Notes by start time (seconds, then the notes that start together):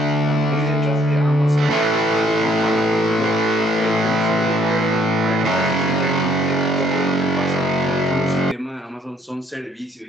Already playing: D3 A3 D4
1.70 A2 E3 A3
5.45 F#2 C#3 F#3